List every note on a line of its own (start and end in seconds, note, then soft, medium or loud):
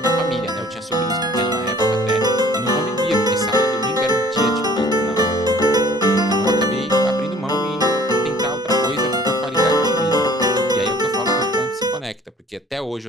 0.04 0.40 E3 medium
0.04 0.88 C4 soft
0.04 1.07 E5 medium
0.48 0.83 E4 medium
0.92 1.27 E3 medium
0.92 1.76 B3 soft
1.10 1.23 F5 medium
1.22 1.37 G#5 medium
1.34 1.70 B2 medium
1.34 1.52 F5 medium
1.52 1.66 E5 medium
1.67 1.81 D5 medium
1.79 2.13 A2 medium
1.79 2.62 A3 soft
1.79 2.04 C5 medium
2.09 2.23 A4 medium
2.21 2.57 C3 medium
2.21 2.38 B4 medium
2.39 2.53 C5 medium
2.54 2.68 E5 medium
2.67 3.01 B2 medium
2.67 3.48 G#3 soft
2.67 2.93 D5 medium
2.98 3.11 C5 medium
3.11 3.45 G#2 medium
3.11 3.26 A4 medium
3.26 3.39 B4 medium
3.41 3.54 G#4 medium
3.53 3.87 C3 medium
3.53 3.95 C4 soft
3.53 3.82 A4 medium
3.83 4.06 G4 medium
3.96 4.29 C4 medium
4.09 4.36 A4 loud
4.36 4.69 D3 medium
4.36 5.14 A#3 medium
4.36 4.64 A#4 loud
4.64 4.87 G4 loud
4.77 5.09 D2 medium
4.92 5.18 A4 medium
5.16 5.50 F2 medium
5.16 5.97 A3 medium
5.16 5.46 D5 loud
5.47 5.60 C5 loud
5.59 5.93 D2 medium
5.59 5.75 A4 loud
5.74 6.02 B4 loud
6.01 6.36 G2 medium
6.01 6.86 G3 medium
6.01 6.16 A4 loud
6.17 6.31 F4 medium
6.31 6.45 G4 loud
6.44 6.80 D2 medium
6.44 6.61 B4 loud
6.61 6.91 D5 loud
6.90 7.38 C3 medium
6.90 8.64 G3 soft
6.90 8.40 C5 loud
7.49 7.96 D3 medium
7.81 8.08 C4 medium
7.81 8.08 E4 medium
7.81 8.09 G4 medium
8.09 8.56 B2 medium
8.09 8.40 A4 medium
8.39 8.68 B4 medium
8.69 8.89 C3 medium
8.69 8.83 E4 medium
8.69 8.83 G4 medium
8.69 8.83 C5 loud
8.84 8.97 E5 loud
8.97 9.17 B2 medium
8.97 9.12 D5 medium
9.13 9.26 F5 medium
9.25 9.46 C3 medium
9.25 9.55 E5 medium
9.55 9.68 E3 medium
9.55 9.83 C4 medium
9.55 9.83 E4 medium
9.55 9.80 A4 medium
9.70 9.83 D3 medium
9.83 9.96 C3 medium
9.83 10.12 B4 medium
9.97 10.10 E3 medium
10.12 10.25 D3 medium
10.12 10.37 C5 medium
10.25 10.39 C3 medium
10.40 11.61 B2 medium
10.40 10.55 G4 medium
10.40 10.55 B4 medium
10.40 10.55 D5 medium
10.57 10.70 C5 medium
10.70 10.83 B4 medium
10.86 10.98 G4 medium
11.00 11.12 A4 medium
11.14 11.26 G4 medium
11.26 11.39 B3 medium
11.26 11.39 D4 medium
11.26 11.39 F4 medium
11.41 11.54 G4 medium
11.53 11.77 A4 medium
11.82 12.02 B4 medium